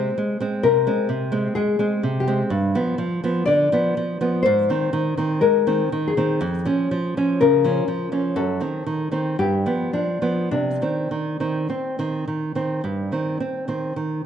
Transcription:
Already playing: G#3 C4 C5
0.18 G#3
0.40 G#3 C4
0.63 C3 A#4
0.87 G#3 C4
1.09 C3
1.32 G#3 C4
1.55 G#3 G#4
1.79 G#3 C4
2.03 C3
2.20 G4
2.27 G#3 C4
2.50 G2
2.75 F3 B3
2.98 F3
3.24 F3 B3
3.46 D3 D5
3.72 F3 B3
4.21 F3 B3
4.43 G#2 C5
4.70 D#3 C4
4.93 D#3
5.17 D#3 C4
5.41 G#3 A#4
5.67 D#3 C4
5.92 D#3
6.07 G#4
6.17 D#3 C4
6.41 F2
6.65 F3 C#4
6.91 F3
7.17 F3 C#4
7.41 C#3 A#4
7.64 F3 C#4
7.88 F3
8.12 F3 C#4
8.36 F#2 A4
8.61 D#3 C4
8.86 D#3
9.12 D#3 C4
9.39 G2 G4
9.66 F3 B3
9.93 F3 D4
10.22 F3 B3
10.51 C3 D4
10.82 D#3 C4
11.11 D#3
11.40 D#3 C4
11.69 C4
11.99 D#3 C4
12.28 D#3
12.55 D#3 C4
12.84 G2
13.12 D#3 C4
13.40 C4
13.68 D#3 C4
13.96 D#3

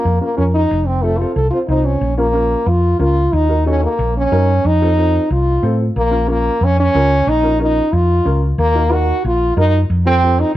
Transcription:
Already playing: A#3
0.05 F2
0.21 A#3 C#4 F4 A#4
0.36 F2 C#4 F4 A#4
0.54 D#4
0.71 F1
0.87 C4
1.02 A3 C4 F4 A4
1.18 C4 F4 A4
1.35 C2 A4
1.50 C4 F4 C5
1.68 C2 C4 D#4 F4 C5
1.85 C#4
2.01 A#1
2.18 A#3 C#4 F4 A#4
2.33 C#4 F4 A#4
2.66 F2 F4
2.99 C#2 C#4 F4 A#4
3.33 D#2 D#4
3.49 D#4 F#4 A#4
3.66 C#4 D#4 F#4 A4
3.84 A#3
3.99 A#1
4.17 C#4
4.31 F#2 D#4 F#4 A#4
4.65 F2 D#4
4.81 C4 F4 A4
4.97 C4 F4 A4
5.31 C2 F4
5.63 A2 C4 F4 A4
5.96 A#1 A#3
6.11 C#4 F4 A#4
6.27 A#3 C#4 F4 A#4
6.61 F2 C#4
6.80 C#4
6.94 C#2 C#4 F4 A#4
7.27 A#1 D#4
7.43 C#4 F4 A#4
7.59 C#4 D#4 F4 A#4
7.93 F2 F4
8.25 C#2 C#4 F4 A#4
8.58 D#2 A#3
8.75 D#4 F#4 A#4
8.91 D#4 F#4 A#4
9.24 A#1 F4
9.57 F#2 D#4 F#4 A#4
9.90 F2
10.05 C4 F4 A4
10.23 C4 F4 A4
10.40 D#4

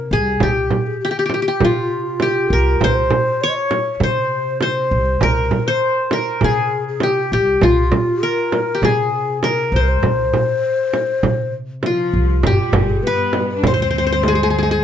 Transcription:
Already playing: C3 A#4
0.11 C2 G#4
0.40 C2 G4, frame drum
0.48 G#4
0.53 G4
0.71 frame drum
0.87 G#4
1.00 G4
1.05 G4 G#4
1.11 G4
1.15 G4
1.26 G4, frame drum
1.34 G4
1.42 G4
1.48 G4
1.60 C3 F4, frame drum
1.65 F4
2.05 F4
2.20 G4, frame drum
2.50 C2 A#4
2.81 C2 C5, frame drum
3.10 frame drum
3.41 C#5
3.49 D#5
3.56 C#5
3.71 frame drum
3.95 C#5
4.00 C3 C5, frame drum
4.61 C5, frame drum
4.91 C2
5.21 C2 A#4, frame drum
5.51 frame drum
5.67 C5
6.11 A#4, frame drum
6.41 C3 G#4, frame drum
6.88 G#4
7.00 G4, frame drum
7.32 C2 G4
7.61 C2 F4, frame drum
7.92 frame drum
8.23 A#4
8.52 frame drum
8.75 G4
8.82 C3 G#4, frame drum
9.43 A#4, frame drum
9.72 C2 C5
9.76 C5
9.81 A#4
9.88 C5
10.03 C2, frame drum
10.33 frame drum
10.94 frame drum
11.23 C3, frame drum
11.83 F3 F4, frame drum
12.13 C2
12.43 G1 G2 G3 G4, darbuka dum, frame drum
12.73 G1, frame drum, darbuka dum
12.90 G#4
13.03 B3 B4
13.33 darbuka tek, frame drum
13.50 B4
13.57 D4
13.63 D2 C4 C5, darbuka dum, frame drum
13.74 C5
13.79 C5, darbuka ka
13.91 C5, darbuka ka
13.98 C5
14.07 C5
14.12 C5
14.23 G#3 G#4, darbuka tek, frame drum
14.28 G#4
14.32 G4 G#4
14.39 G#4
14.43 G#4
14.50 G#4
14.58 G#4
14.63 G#4
14.71 G#4

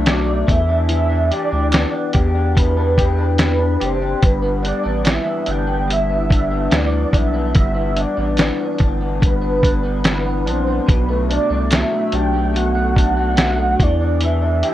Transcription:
Already playing: B1 B2 A3 D4
0.06 F#3 D5, snare, clap, closed hi-hat
0.27 A3
0.47 E2 E3 E5, kick, closed hi-hat
0.69 D4
0.89 E3 E5, closed hi-hat
1.10 D4
1.31 G4 D5, closed hi-hat
1.52 D2 D4
1.72 B3, snare, clap, closed hi-hat
1.93 D4
2.13 E2 G4, kick, closed hi-hat
2.35 D4
2.56 E3 B4, kick, closed hi-hat
2.77 D4
2.97 G4, kick, closed hi-hat
3.18 D4
3.38 snare, clap, closed hi-hat
3.42 B4
3.59 D4
3.80 F#1 G4 C5, closed hi-hat
4.02 D4
4.22 G1 G2 B4, kick, closed hi-hat
4.42 B3
4.63 D4 D5, closed hi-hat
4.83 A1 B3
5.04 E3, snare, clap, closed hi-hat
5.10 E5
5.26 B3
5.46 G1 D4, closed hi-hat
5.51 G5
5.67 B3
5.88 G2, closed hi-hat
5.92 E5
6.09 B3
6.30 D4, kick, closed hi-hat
6.51 B3
6.71 D2 E3, snare, clap, closed hi-hat
6.76 D5
6.92 B3
7.13 B1 D4 E5, kick, closed hi-hat
7.34 B3
7.54 G1 G2, kick, closed hi-hat
7.58 E5
7.74 B3
7.96 D4 D5, closed hi-hat
8.17 A1 B3
8.37 E3, snare, clap, closed hi-hat
8.58 B3
8.78 G1 D4, kick, closed hi-hat
9.00 B3
9.21 G2, kick, closed hi-hat
9.26 B4
9.41 B3
9.62 D4, kick, closed hi-hat
9.83 B3
10.04 E3, snare, clap, closed hi-hat
10.09 B4
10.26 B3
10.46 A#1 D4 C5, closed hi-hat
10.67 B3
10.89 B1 B4, kick, closed hi-hat
11.09 A3
11.29 D4 D5, closed hi-hat
11.50 C2 A3
11.71 F#3 E5, snare, clap, closed hi-hat
11.92 A3
12.12 B1 D4 G5, closed hi-hat
12.34 A3
12.54 B2 F#5, closed hi-hat
12.75 A3
12.95 D4, kick, closed hi-hat
13.17 A3
13.37 F#3, snare, clap, closed hi-hat
13.58 A3
13.79 E2 E3 D5, kick, closed hi-hat
14.01 D4
14.21 E3 E5, closed hi-hat
14.42 D4
14.63 G4, closed hi-hat

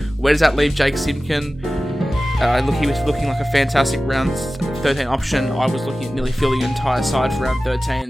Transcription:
0.00 G#1
0.34 closed hi-hat
0.45 snare
0.57 snare, open hi-hat
0.69 F#1, closed hi-hat
0.92 F#3 C4 D#4 F4 A4, open hi-hat
1.05 F1, open hi-hat
1.41 closed hi-hat
1.63 F#3 C4 D#4 F4 A4, open hi-hat
1.76 A1, mid tom
1.89 mid tom
2.00 F3 A#3 D#4 G#4 C#5, mid tom
2.12 A#1 C6, kick, crash
2.35 G#5, kick, crash
2.70 F3 A#3 D#4 G#4 C5, open hi-hat
2.75 G5
2.84 F5, closed hi-hat
3.06 F5, open hi-hat
3.19 A#1, open hi-hat
3.55 closed hi-hat
3.76 C3 G3 F4 A#4 C#5, open hi-hat
3.89 closed hi-hat
4.13 open hi-hat
4.25 F1 F3 A#3 D#4 G#4 C5, open hi-hat
4.61 F3 A#3 D#4 G#4 C5, closed hi-hat
4.73 snare
4.84 snare, open hi-hat
4.97 closed hi-hat
5.18 G#1, open hi-hat
5.31 A#1 G#3 C#4 G4 C5 D#5, open hi-hat
5.67 F3 A#3 D#4 G#4 C5, closed hi-hat
5.90 open hi-hat
6.02 closed hi-hat
6.25 snare, open hi-hat
6.38 A#1 C6, open hi-hat
6.61 G#5, snare, ride
6.96 D#3 G3 G#3 C#4 A#4 G5, open hi-hat
7.10 G#5, closed hi-hat
7.32 kick, open hi-hat
7.45 A#1 C6, open hi-hat
7.60 A5
7.71 A#5
7.81 closed hi-hat

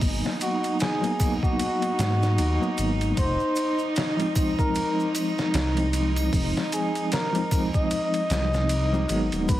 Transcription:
Already playing: F#3 A#3 B3 D#4
0.01 G#1, kick, open hi-hat, maracas
0.24 snare, maracas
0.41 F#4, ride, maracas
0.64 ride, maracas
0.80 G#4, snare, ride, maracas
1.01 F#3 A#3 B3, ride, maracas
1.06 D#4
1.20 kick, ride, triangle, maracas
1.43 F#4, kick, maracas
1.59 ride, maracas
1.82 ride, maracas
1.99 G#2, snare, ride, maracas
2.22 snare, maracas
2.38 D#2, ride, maracas
2.60 F#3 A#3 B3 D#4, maracas
2.78 G#1, ride, maracas
3.01 ride, maracas
3.17 F1 C5, kick, ride, maracas
3.40 maracas
3.56 ride, maracas
3.79 maracas
3.96 snare, ride, maracas
4.17 F3 G#3 C4, ride, maracas
4.22 D#4
4.35 kick, ride, triangle, maracas
4.59 A#4, kick, maracas
4.75 ride, maracas
5.00 maracas
5.15 ride, triangle, maracas
5.38 snare, maracas
5.54 C2, snare, ride, maracas
5.74 F3 G#3 C4, ride, maracas
5.80 D#4
5.93 ride, maracas
6.16 ride, triangle, maracas
6.33 F1, kick, open hi-hat, maracas
6.56 snare, maracas
6.72 G#4, ride, maracas
6.95 ride, maracas
7.12 A#4, snare, ride, maracas
7.33 F3 G#3 C4, ride, maracas
7.38 D#4
7.51 kick, ride, triangle, maracas
7.74 D#5, kick, maracas
7.91 ride, maracas
8.14 ride, maracas
8.30 C2, snare, ride, maracas
8.54 snare, maracas
8.69 ride, maracas
8.92 F3 G#3 C4 D#4, maracas
9.07 G#1 F#3 G#3 B3, ride, maracas
9.12 D#4
9.32 D#1, ride, maracas
9.49 G#1 G#3 B4, kick, ride, maracas

